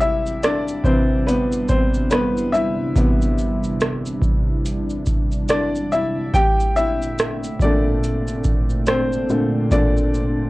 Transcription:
0.00 0.84 C3 medium
0.00 6.31 C3 medium
0.00 0.84 E3 soft
0.00 2.93 G3 medium
0.00 6.30 G3 medium
0.00 6.30 D4 medium
0.00 6.30 E4 medium
0.00 0.11 E4 medium
0.00 2.52 E5 medium
0.00 shaker soft
0.26 shaker soft
0.43 0.83 D4 medium
0.43 0.86 D5 medium
0.43 cross-stick loud
0.43 closed hi-hat soft
0.43 shaker medium
0.68 shaker soft
0.84 1.23 C3 soft
0.84 1.23 E3 soft
0.84 0.95 C4 medium
0.84 1.23 B4 medium
0.84 0.94 C5 medium
0.84 kick medium
0.84 shaker soft
1.26 1.67 B3 medium
1.26 1.70 B4 medium
1.26 closed hi-hat medium
1.26 shaker medium
1.52 shaker soft
1.69 2.09 C4 medium
1.69 2.12 C5 medium
1.69 kick medium
1.69 shaker soft
1.94 shaker soft
2.11 2.22 B3 medium
2.11 2.20 B4 medium
2.11 cross-stick loud
2.11 closed hi-hat medium
2.11 shaker medium
2.37 shaker soft
2.52 4.19 E4 medium
2.52 4.18 E5 medium
2.52 shaker soft
2.96 6.30 C3 medium
2.96 6.30 E3 medium
2.96 6.31 B3 medium
2.96 kick loud
2.96 closed hi-hat medium
2.96 shaker medium
3.22 shaker soft
3.38 shaker soft
3.64 shaker soft
3.81 cross-stick loud
3.81 closed hi-hat soft
3.81 shaker soft
4.06 shaker soft
4.22 kick medium
4.22 shaker soft
4.66 closed hi-hat medium
4.66 shaker medium
4.90 shaker soft
5.06 kick medium
5.06 shaker soft
5.32 shaker soft
5.49 5.90 D4 medium
5.49 5.93 D5 medium
5.49 cross-stick loud
5.49 closed hi-hat medium
5.49 shaker medium
5.75 shaker soft
5.92 6.32 E4 medium
5.92 6.35 E5 medium
5.92 shaker soft
6.34 10.49 A#2 medium
6.34 10.49 A3 medium
6.34 10.49 C4 medium
6.34 10.49 D4 medium
6.34 6.74 G4 medium
6.34 6.77 G5 loud
6.34 kick loud
6.34 closed hi-hat medium
6.34 shaker medium
6.60 shaker soft
6.76 7.58 E4 medium
6.76 7.63 E5 loud
6.76 shaker soft
7.02 shaker soft
7.19 cross-stick loud
7.19 closed hi-hat soft
7.19 shaker soft
7.44 shaker soft
7.59 8.21 A#2 medium
7.59 8.21 D3 soft
7.59 8.21 A3 medium
7.59 8.43 D4 medium
7.59 8.42 D5 medium
7.59 kick medium
7.59 shaker soft
8.04 closed hi-hat medium
8.04 shaker medium
8.28 shaker soft
8.44 kick medium
8.44 shaker soft
8.70 shaker soft
8.87 9.69 C4 medium
8.87 9.74 C5 medium
8.87 cross-stick loud
8.87 closed hi-hat medium
8.87 shaker medium
9.13 shaker soft
9.30 9.68 A#2 soft
9.30 9.68 D3 soft
9.30 9.68 A3 medium
9.30 shaker soft
9.71 10.49 A#2 medium
9.71 10.49 D3 soft
9.71 10.49 A3 medium
9.71 10.49 D4 medium
9.71 10.49 D5 medium
9.71 kick loud
9.71 closed hi-hat medium
9.71 shaker medium
9.97 shaker soft
10.14 shaker soft

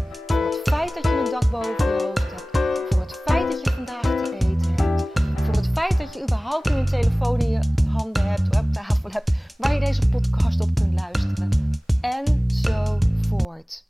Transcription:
0.15 closed hi-hat soft
0.29 0.51 E4 medium
0.29 0.51 A4 medium
0.29 0.51 B4 loud
0.29 kick medium
0.29 closed hi-hat medium
0.52 closed hi-hat soft
0.66 kick loud
0.66 cross-stick loud
0.66 closed hi-hat medium
0.88 closed hi-hat medium
1.04 1.25 E4 loud
1.04 1.26 A4 medium
1.04 1.26 B4 loud
1.04 kick medium
1.04 closed hi-hat medium
1.26 closed hi-hat medium
1.42 kick loud
1.42 closed hi-hat medium
1.64 closed hi-hat medium
1.79 2.00 D4 medium
1.79 2.01 F#4 medium
1.79 2.01 C5 loud
1.79 kick loud
1.79 closed hi-hat medium
2.00 closed hi-hat medium
2.16 kick loud
2.16 cross-stick loud
2.16 closed hi-hat loud
2.38 closed hi-hat medium
2.54 2.75 D4 medium
2.54 2.75 F#4 medium
2.54 2.76 C5 loud
2.54 kick medium
2.54 closed hi-hat medium
2.76 2.83 F#4 soft
2.76 2.83 C5 soft
2.76 closed hi-hat soft
2.92 kick loud
2.92 closed hi-hat loud
3.14 closed hi-hat soft
3.28 3.50 C4 medium
3.28 3.50 E4 medium
3.28 3.50 B4 loud
3.28 kick medium
3.28 closed hi-hat medium
3.52 closed hi-hat soft
3.65 kick loud
3.65 cross-stick loud
3.65 closed hi-hat medium
3.88 closed hi-hat medium
4.04 4.25 C4 medium
4.04 4.25 E4 medium
4.04 4.25 B4 medium
4.04 kick medium
4.04 closed hi-hat medium
4.25 closed hi-hat medium
4.41 4.75 E2 loud
4.41 kick loud
4.41 closed hi-hat medium
4.64 closed hi-hat medium
4.78 4.99 E2 medium
4.78 4.99 D4 medium
4.78 5.00 E4 medium
4.78 5.00 G4 medium
4.78 kick medium
4.78 closed hi-hat medium
4.99 closed hi-hat soft
5.16 5.36 D2 medium
5.16 kick loud
5.16 cross-stick loud
5.16 closed hi-hat medium
5.38 5.52 D2 medium
5.38 closed hi-hat soft
5.54 5.74 B1 medium
5.54 kick medium
5.54 closed hi-hat medium
5.76 closed hi-hat soft
5.91 kick loud
5.91 closed hi-hat medium
6.13 closed hi-hat soft
6.28 kick medium
6.28 closed hi-hat medium
6.51 closed hi-hat soft
6.65 7.00 F#1 medium
6.65 kick loud
6.65 cross-stick medium
6.65 closed hi-hat medium
6.87 closed hi-hat medium
7.03 7.37 A1 medium
7.03 kick medium
7.03 closed hi-hat medium
7.25 closed hi-hat soft
7.41 7.75 D2 loud
7.41 kick loud
7.41 closed hi-hat medium
7.63 closed hi-hat medium
7.78 7.98 D2 medium
7.78 kick medium
7.78 closed hi-hat medium
7.99 closed hi-hat soft
8.15 8.36 F#2 medium
8.15 kick loud
8.15 cross-stick loud
8.15 closed hi-hat medium
8.37 8.52 F#2 medium
8.37 closed hi-hat soft
8.53 8.73 D2 medium
8.53 kick medium
8.53 closed hi-hat medium
8.75 closed hi-hat soft
8.90 kick loud
8.90 closed hi-hat medium
9.13 closed hi-hat soft
9.27 kick medium
9.27 closed hi-hat medium
9.50 closed hi-hat soft
9.64 9.99 G1 medium
9.64 kick loud
9.64 cross-stick loud
9.64 closed hi-hat medium
9.86 closed hi-hat medium
10.02 10.36 B1 medium
10.02 kick medium
10.02 closed hi-hat medium
10.24 closed hi-hat medium
10.40 10.74 E2 loud
10.40 kick medium
10.40 closed hi-hat medium
10.62 closed hi-hat medium
10.77 10.97 E2 medium
10.77 kick medium
10.77 closed hi-hat medium
10.98 closed hi-hat soft
11.15 11.35 G2 medium
11.15 kick loud
11.15 cross-stick medium
11.15 closed hi-hat medium
11.37 11.51 G2 medium
11.37 closed hi-hat soft
11.52 11.72 D2 medium
11.52 kick medium
11.52 closed hi-hat medium
11.74 closed hi-hat soft
11.89 kick loud
11.89 closed hi-hat medium
12.12 closed hi-hat soft
12.27 12.61 B1 medium
12.27 kick medium
12.27 closed hi-hat medium
12.50 closed hi-hat soft
12.64 12.99 F#1 medium
12.64 kick loud
12.64 cross-stick medium
12.64 closed hi-hat medium
12.86 closed hi-hat soft
13.02 13.36 A1 medium
13.02 kick medium
13.02 closed hi-hat medium
13.24 closed hi-hat soft
13.40 13.45 D2 loud
13.40 kick loud
13.40 closed hi-hat medium

